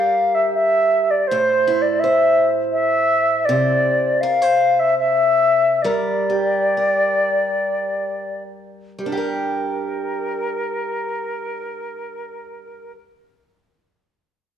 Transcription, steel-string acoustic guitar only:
0, 0, Header, 1, 2, 480
1, 0, Start_track
1, 0, Tempo, 756620
1, 829, Tempo, 723764
1, 830, Time_signature, 3, 2, 24, 8
1, 2269, Tempo, 760456
1, 3229, Tempo, 835655
1, 3709, Tempo, 931677
1, 4189, Tempo, 1069519
1, 4669, Tempo, 1185771
1, 5629, Tempo, 1129944
1, 6109, Tempo, 1181102
1, 6589, Tempo, 1226994
1, 7393, End_track
2, 0, Start_track
2, 0, Title_t, "Steel-string acoustic guitar"
2, 0, Program_c, 0, 25
2, 0, Note_on_c, 0, 55, 57
2, 0, Note_on_c, 0, 62, 43
2, 0, Note_on_c, 0, 67, 35
2, 0, Note_on_c, 0, 70, 48
2, 827, Note_off_c, 0, 55, 0
2, 831, Note_off_c, 0, 70, 0
2, 833, Note_on_c, 0, 45, 60
2, 837, Note_on_c, 0, 72, 50
2, 857, Note_off_c, 0, 62, 0
2, 876, Note_off_c, 0, 67, 0
2, 1073, Note_on_c, 0, 64, 47
2, 1311, Note_off_c, 0, 72, 0
2, 1314, Note_on_c, 0, 72, 50
2, 2271, Note_off_c, 0, 45, 0
2, 2276, Note_on_c, 0, 48, 64
2, 2278, Note_off_c, 0, 72, 0
2, 2280, Note_on_c, 0, 72, 49
2, 2742, Note_off_c, 0, 72, 0
2, 2744, Note_on_c, 0, 70, 55
2, 2763, Note_off_c, 0, 64, 0
2, 2862, Note_off_c, 0, 70, 0
2, 2862, Note_on_c, 0, 72, 42
2, 3709, Note_off_c, 0, 72, 0
2, 3712, Note_off_c, 0, 48, 0
2, 3714, Note_on_c, 0, 55, 57
2, 3716, Note_on_c, 0, 70, 47
2, 3947, Note_on_c, 0, 67, 39
2, 4189, Note_off_c, 0, 70, 0
2, 4191, Note_on_c, 0, 70, 42
2, 5133, Note_off_c, 0, 55, 0
2, 5134, Note_on_c, 0, 55, 46
2, 5165, Note_on_c, 0, 62, 44
2, 5188, Note_off_c, 0, 67, 0
2, 5190, Note_on_c, 0, 67, 43
2, 5209, Note_off_c, 0, 70, 0
2, 5211, Note_on_c, 0, 70, 51
2, 6743, Note_off_c, 0, 55, 0
2, 6772, Note_off_c, 0, 62, 0
2, 6796, Note_off_c, 0, 67, 0
2, 6816, Note_off_c, 0, 70, 0
2, 7393, End_track
0, 0, End_of_file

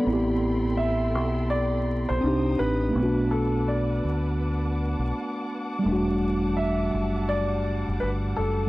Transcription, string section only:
0, 0, Header, 1, 2, 480
1, 0, Start_track
1, 0, Key_signature, 1, "minor"
1, 0, Tempo, 722892
1, 37, Time_signature, 4, 2, 24, 8
1, 5769, End_track
2, 0, Start_track
2, 0, Title_t, "String section"
2, 0, Program_c, 0, 48
2, 0, Note_on_c, 0, 83, 69
2, 34, Note_on_c, 0, 84, 85
2, 35, Note_on_c, 0, 69, 78
2, 35, Note_on_c, 0, 79, 64
2, 1450, Note_off_c, 0, 83, 0
2, 1461, Note_off_c, 0, 69, 0
2, 1461, Note_off_c, 0, 84, 0
2, 1462, Note_off_c, 0, 79, 0
2, 1474, Note_on_c, 0, 60, 69
2, 1474, Note_on_c, 0, 82, 54
2, 1474, Note_on_c, 0, 87, 72
2, 1475, Note_on_c, 0, 79, 55
2, 1950, Note_off_c, 0, 60, 0
2, 1950, Note_off_c, 0, 82, 0
2, 1950, Note_off_c, 0, 87, 0
2, 1951, Note_off_c, 0, 79, 0
2, 1953, Note_on_c, 0, 71, 72
2, 1953, Note_on_c, 0, 86, 81
2, 1954, Note_on_c, 0, 78, 69
2, 1954, Note_on_c, 0, 81, 71
2, 3856, Note_off_c, 0, 71, 0
2, 3873, Note_on_c, 0, 55, 77
2, 5769, Note_off_c, 0, 55, 0
2, 5769, Note_off_c, 0, 78, 0
2, 5769, Note_off_c, 0, 81, 0
2, 5769, Note_off_c, 0, 86, 0
2, 5769, End_track
0, 0, End_of_file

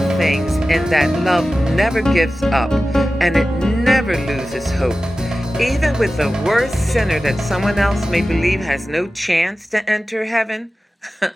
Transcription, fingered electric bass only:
0, 0, Header, 1, 2, 480
1, 0, Start_track
1, 0, Key_signature, -5, "minor"
1, 0, Tempo, 520833
1, 1889, Time_signature, 4, 2, 24, 8
1, 10280, End_track
2, 0, Start_track
2, 0, Title_t, "Fingered electric bass"
2, 0, Program_c, 0, 33
2, 0, Note_on_c, 0, 42, 94
2, 378, Note_off_c, 0, 42, 0
2, 447, Note_on_c, 0, 40, 109
2, 856, Note_off_c, 0, 40, 0
2, 932, Note_on_c, 0, 41, 85
2, 1033, Note_off_c, 0, 41, 0
2, 1060, Note_on_c, 0, 53, 83
2, 1362, Note_off_c, 0, 53, 0
2, 1417, Note_on_c, 0, 35, 94
2, 1618, Note_off_c, 0, 35, 0
2, 1896, Note_on_c, 0, 34, 91
2, 1982, Note_off_c, 0, 34, 0
2, 2242, Note_on_c, 0, 34, 87
2, 2335, Note_off_c, 0, 34, 0
2, 2506, Note_on_c, 0, 34, 95
2, 2588, Note_off_c, 0, 34, 0
2, 2722, Note_on_c, 0, 34, 99
2, 2815, Note_off_c, 0, 34, 0
2, 3088, Note_on_c, 0, 34, 92
2, 3179, Note_off_c, 0, 34, 0
2, 3338, Note_on_c, 0, 34, 85
2, 3423, Note_off_c, 0, 34, 0
2, 3569, Note_on_c, 0, 34, 79
2, 3659, Note_off_c, 0, 34, 0
2, 3813, Note_on_c, 0, 34, 94
2, 4016, Note_off_c, 0, 34, 0
2, 4293, Note_on_c, 0, 41, 92
2, 4700, Note_off_c, 0, 41, 0
2, 4777, Note_on_c, 0, 34, 93
2, 5182, Note_off_c, 0, 34, 0
2, 5254, Note_on_c, 0, 34, 93
2, 5354, Note_off_c, 0, 34, 0
2, 5380, Note_on_c, 0, 46, 85
2, 5580, Note_off_c, 0, 46, 0
2, 5597, Note_on_c, 0, 34, 78
2, 5704, Note_off_c, 0, 34, 0
2, 5736, Note_on_c, 0, 32, 95
2, 5937, Note_off_c, 0, 32, 0
2, 6208, Note_on_c, 0, 32, 99
2, 6616, Note_off_c, 0, 32, 0
2, 6691, Note_on_c, 0, 34, 87
2, 7097, Note_off_c, 0, 34, 0
2, 7168, Note_on_c, 0, 34, 92
2, 7270, Note_off_c, 0, 34, 0
2, 7296, Note_on_c, 0, 46, 87
2, 7497, Note_off_c, 0, 46, 0
2, 7517, Note_on_c, 0, 41, 86
2, 7624, Note_off_c, 0, 41, 0
2, 7651, Note_on_c, 0, 34, 87
2, 7872, Note_off_c, 0, 34, 0
2, 10280, End_track
0, 0, End_of_file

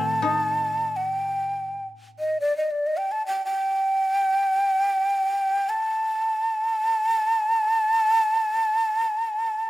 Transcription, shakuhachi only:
0, 0, Header, 1, 2, 480
1, 0, Start_track
1, 0, Tempo, 500000
1, 9305, End_track
2, 0, Start_track
2, 0, Title_t, "Shakuhachi"
2, 0, Program_c, 0, 77
2, 0, Note_on_c, 0, 81, 78
2, 925, Note_on_c, 0, 78, 71
2, 939, Note_off_c, 0, 81, 0
2, 1030, Note_off_c, 0, 78, 0
2, 1030, Note_on_c, 0, 79, 71
2, 1789, Note_off_c, 0, 79, 0
2, 2105, Note_on_c, 0, 75, 64
2, 2287, Note_off_c, 0, 75, 0
2, 2309, Note_on_c, 0, 74, 68
2, 2460, Note_off_c, 0, 74, 0
2, 2465, Note_on_c, 0, 75, 62
2, 2600, Note_on_c, 0, 74, 64
2, 2615, Note_off_c, 0, 75, 0
2, 2753, Note_on_c, 0, 75, 72
2, 2767, Note_off_c, 0, 74, 0
2, 2852, Note_on_c, 0, 79, 76
2, 2867, Note_off_c, 0, 75, 0
2, 2992, Note_on_c, 0, 81, 82
2, 3006, Note_off_c, 0, 79, 0
2, 3129, Note_off_c, 0, 81, 0
2, 3135, Note_on_c, 0, 79, 75
2, 3305, Note_off_c, 0, 79, 0
2, 3314, Note_on_c, 0, 79, 94
2, 5463, Note_on_c, 0, 81, 88
2, 5478, Note_off_c, 0, 79, 0
2, 9305, Note_off_c, 0, 81, 0
2, 9305, End_track
0, 0, End_of_file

